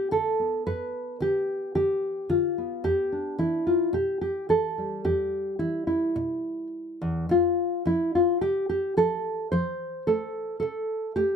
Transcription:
0.00 0.39 B3 soft
0.00 2.23 D4 soft
0.00 0.11 G4 medium
0.11 0.60 D3 medium
0.11 0.66 A4 loud
0.40 2.33 B3 soft
0.67 1.15 G2 medium
0.67 1.21 B4 loud
1.20 1.69 D3 medium
1.20 1.74 G4 loud
1.75 2.24 D3 medium
1.75 2.83 G4 medium
2.29 2.79 D3 medium
2.29 2.84 F4 medium
2.58 3.70 B3 medium
2.84 3.33 E2 medium
2.84 3.39 G4 medium
3.12 3.66 D4 soft
3.38 3.88 E3 medium
3.38 3.94 E4 medium
3.67 3.94 F4 medium
3.93 4.43 B2 medium
3.93 4.20 G4 medium
4.21 4.49 G4 medium
4.49 4.99 E3 medium
4.49 5.05 A4 medium
4.78 7.30 G3 soft
5.05 5.54 E2 medium
5.05 5.59 G4 medium
5.59 6.10 E3 medium
5.59 5.86 E4 medium
5.87 7.29 E4 medium
6.16 6.67 B2 medium
7.02 7.29 E2 medium
7.29 7.80 F2 medium
7.29 7.86 F4 medium
7.85 8.36 F3 medium
7.85 8.14 E4 medium
8.15 8.41 F4 medium
8.41 8.91 C3 medium
8.41 8.68 G4 loud
8.69 8.97 G4 medium
8.97 9.46 F3 medium
8.97 9.51 A4 loud
9.52 10.02 F3 medium
9.52 10.61 C5 loud
10.07 10.57 A3 medium
10.07 10.58 A4 loud
10.60 11.11 C3 medium
10.60 11.15 A4 loud
11.16 11.36 A3 medium
11.16 11.36 G4 loud

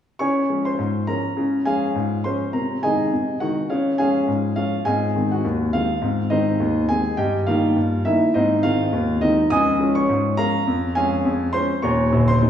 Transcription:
0.19 0.45 C#3 medium
0.19 0.37 F4 soft
0.19 0.63 C#5 medium
0.19 0.63 G#5 medium
0.19 0.65 C#6 medium
0.49 0.65 F3 soft
0.49 0.65 G#3 soft
0.49 0.66 C#4 soft
0.65 1.05 C5 medium
0.65 1.07 C6 medium
0.79 1.03 G#2 medium
1.07 1.24 F3 soft
1.07 1.24 G#3 soft
1.07 1.24 C#4 soft
1.07 1.62 A#4 medium
1.07 1.66 A#5 medium
1.37 1.61 C#3 medium
1.37 1.54 F4 soft
1.65 1.82 F3 soft
1.65 1.82 G#3 soft
1.65 1.82 C#4 soft
1.65 2.20 G#4 medium
1.65 2.20 F5 medium
1.65 2.24 G#5 medium
1.95 2.20 G#2 medium
2.24 2.40 F3 soft
2.24 2.41 G#3 soft
2.24 2.41 C#4 soft
2.24 2.52 C5 medium
2.24 2.53 C6 medium
2.53 2.78 C3 medium
2.53 2.81 A#4 soft
2.53 2.82 A#5 medium
2.83 2.99 D#3 soft
2.83 2.99 G#3 soft
2.83 3.00 D#4 soft
2.83 3.37 G#4 medium
2.83 3.37 D#5 medium
2.83 3.41 G#5 medium
3.12 3.36 C3 medium
3.40 3.57 D#3 soft
3.40 3.57 G#3 soft
3.40 3.57 D#4 medium
3.40 3.68 F#4 medium
3.40 3.69 F#5 medium
3.70 3.94 C#3 medium
3.70 3.97 F4 soft
3.70 3.97 C#5 medium
3.70 3.98 F5 medium
3.98 4.15 F3 soft
3.98 4.15 G#3 soft
3.98 4.15 C#4 soft
3.98 4.53 G#4 medium
3.98 4.53 F5 medium
3.98 4.56 G#5 medium
4.28 4.52 G#2 medium
4.56 4.73 F3 soft
4.56 4.73 G#3 soft
4.56 4.73 C#4 soft
4.56 4.84 F4 medium
4.56 4.85 F5 medium
4.85 5.10 G#2 medium
4.85 5.03 C4 soft
4.85 5.28 G#4 medium
4.85 5.28 D#5 medium
4.85 5.31 G#5 medium
5.15 5.31 D#3 soft
5.15 5.32 G#3 soft
5.15 5.32 C4 soft
5.32 5.70 F#4 medium
5.32 5.73 F#5 medium
5.44 5.69 D#2 medium
5.73 5.89 D#3 soft
5.73 5.90 G#3 soft
5.73 5.90 C4 soft
5.73 6.27 F4 medium
5.73 6.31 F5 medium
6.02 6.26 G#2 medium
6.02 6.19 C4 soft
6.30 6.47 D#3 soft
6.30 6.47 G#3 soft
6.30 6.47 C4 soft
6.30 6.85 D#4 medium
6.30 6.85 C5 medium
6.30 6.88 D#5 medium
6.60 6.84 D#2 medium
6.89 7.05 D#3 soft
6.89 7.05 G#3 soft
6.89 7.05 C4 soft
6.89 7.16 G#4 medium
6.89 7.18 G#5 medium
7.17 7.42 G2 medium
7.17 7.45 G4 medium
7.17 7.45 D#5 medium
7.17 7.46 G5 medium
7.47 7.63 D#3 soft
7.47 7.64 A#3 soft
7.47 7.64 D#4 soft
7.47 8.01 F4 medium
7.47 8.05 F5 medium
7.76 8.01 G2 medium
8.05 8.21 D#3 soft
8.05 8.22 A#3 soft
8.05 8.22 D#4 soft
8.05 8.33 E4 medium
8.05 8.34 E5 medium
8.34 8.59 G#2 medium
8.34 8.52 C4 medium
8.34 8.62 D#4 medium
8.34 8.62 C5 medium
8.34 8.63 D#5 medium
8.63 8.79 D#3 soft
8.63 8.80 G#3 soft
8.63 8.80 C4 medium
8.63 9.18 F4 medium
8.63 9.21 F5 medium
8.93 9.17 D#2 medium
9.21 9.37 D#3 medium
9.21 9.38 G#3 soft
9.21 9.38 C4 medium
9.21 9.49 D#4 medium
9.21 9.50 D#5 medium
9.50 9.75 C#2 medium
9.50 9.68 F3 medium
9.50 9.93 D#5 medium
9.50 9.93 G#5 medium
9.50 9.96 D#6 loud
9.79 9.95 F3 medium
9.79 9.96 G#3 soft
9.79 9.96 C#4 medium
9.95 10.34 C#5 medium
9.95 10.37 C#6 medium
10.09 10.33 G#2 medium
10.37 10.54 F3 medium
10.37 10.54 G#3 medium
10.37 10.54 C#4 medium
10.37 10.92 A#4 medium
10.37 10.92 F5 medium
10.37 10.95 A#5 loud
10.67 10.91 F2 medium
10.95 11.12 F3 medium
10.95 11.12 G#3 medium
10.95 11.12 C#4 medium
10.95 11.50 G#4 medium
10.95 11.50 F5 medium
10.95 11.53 G#5 medium
11.25 11.49 F2 medium
11.53 11.69 F3 soft
11.53 11.70 G#3 soft
11.53 11.70 C#4 medium
11.53 11.81 C5 medium
11.53 11.82 C6 loud
11.82 12.06 D#1 medium
11.82 12.06 D#2 medium
11.82 12.25 C#5 medium
11.82 12.26 A#5 medium
11.82 12.28 C#6 medium
12.12 12.35 A#0 medium
12.12 12.35 A#1 medium
12.28 12.50 C5 medium
12.28 12.50 C6 loud
12.41 12.50 G3 medium
12.41 12.50 A#3 medium
12.41 12.50 D#4 soft

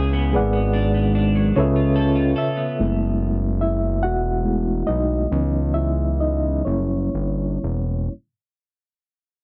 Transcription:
0.00 0.37 C#2 loud
0.00 0.27 C#3 medium
0.00 0.42 C#3 medium
0.00 0.13 B3 medium
0.00 0.28 C#4 medium
0.00 0.42 E4 medium
0.00 0.29 G#4 medium
0.00 0.42 G#4 medium
0.00 0.30 B4 medium
0.00 0.31 E5 medium
0.13 0.53 B3 medium
0.32 1.53 G#1 loud
0.32 1.64 G#2 medium
0.32 1.55 G#3 medium
0.32 1.56 G#4 medium
0.32 1.56 B4 medium
0.32 1.57 D5 medium
0.32 1.57 F#5 medium
0.53 0.94 B3 medium
0.73 1.14 D4 medium
0.94 1.79 B3 medium
1.15 1.64 D4 medium
1.35 1.64 F#3 medium
1.55 2.34 C#2 loud
1.55 2.78 C#3 medium
1.55 2.86 C#3 medium
1.55 2.34 C#4 medium
1.55 1.63 E4 soft
1.55 2.79 A4 medium
1.55 2.79 B4 medium
1.55 2.40 C#5 medium
1.60 2.82 F4 medium
1.60 2.37 E5 medium
1.76 2.14 F4 medium
1.96 2.35 A4 medium
2.15 2.85 F4 medium
2.36 3.36 A4 medium
2.36 3.60 E5 medium
2.57 3.36 B3 soft
2.79 4.05 F#1 loud
2.79 3.33 G#3 medium
2.79 3.34 A3 soft
2.79 3.34 B3 soft
2.79 3.34 E4 medium
3.61 4.00 E4 medium
3.61 4.04 E5 medium
4.03 4.83 E1 loud
4.03 4.84 F#4 medium
4.03 4.90 F#5 medium
4.44 4.83 G#3 soft
4.44 4.83 A3 soft
4.44 4.83 B3 soft
4.44 4.83 E4 soft
4.87 5.27 B1 medium
4.87 5.71 D#4 medium
4.87 5.77 D#5 medium
5.31 6.62 C#2 loud
5.31 6.62 E3 soft
5.31 6.62 F#3 soft
5.31 6.62 B3 soft
5.31 6.63 C#4 medium
5.74 6.17 E4 medium
5.74 6.21 E5 medium
6.20 6.63 D#4 soft
6.20 6.67 D#5 medium
6.65 7.09 F#1 medium
6.65 8.08 G3 soft
6.65 8.08 A#3 soft
6.65 7.71 C#4 soft
6.65 8.08 E4 medium
6.65 7.70 C#5 medium
7.15 7.58 G1 medium
7.64 8.09 E1 medium

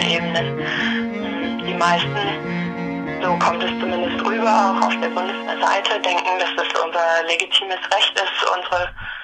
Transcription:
0.00 0.16 F3 medium
0.00 0.18 A#3 medium
0.00 0.59 C#4 medium
0.00 0.75 C#4 medium
0.00 0.59 F4 medium
0.00 0.39 A#4 medium
0.00 0.75 A#4 medium
0.00 0.75 F5 medium
0.18 0.36 F3 medium
0.18 0.78 A#3 medium
0.38 0.57 C#3 medium
0.38 0.80 A#4 medium
0.59 0.77 D#3 medium
0.59 0.79 F4 medium
0.79 0.98 A#3 medium
0.79 1.09 A#3 loud
0.79 4.05 C#4 medium
0.79 4.05 A#4 medium
0.79 4.05 F5 medium
1.00 1.60 A#3 medium
1.11 1.39 G#3 medium
1.20 2.23 C#4 medium
1.41 1.60 A#3 medium
1.41 2.22 F4 medium
1.62 1.80 F3 medium
1.62 1.81 A#3 medium
1.82 2.01 F3 medium
1.82 2.42 A#3 medium
2.03 2.21 C#3 medium
2.03 3.05 A#4 medium
2.23 2.42 D#3 medium
2.23 3.04 F4 medium
2.44 2.73 F3 loud
2.44 2.63 A#3 medium
2.64 3.25 A#3 medium
2.75 3.04 F3 medium
2.85 3.88 C#4 medium
3.05 3.24 D#3 medium
3.05 3.86 F4 medium
3.26 3.45 F3 medium
3.26 3.45 A#3 medium
3.47 4.08 A#3 medium
3.47 4.04 A#3 medium
3.67 4.08 A#4 medium
3.87 4.05 F4 medium
4.02 7.85 C#4 medium
4.06 5.27 A#3 medium
4.06 7.91 C#4 medium
4.06 7.89 F4 medium
4.06 7.91 A#4 medium
4.06 7.93 A#4 medium
4.06 7.91 F5 medium
4.14 7.97 C#5 medium

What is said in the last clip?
Ebenen. Hm, die meisten, so kommt es zumindest rüber, auch auf der Bundeswehrseite, denken, dass es unser legitimes Recht ist, unsere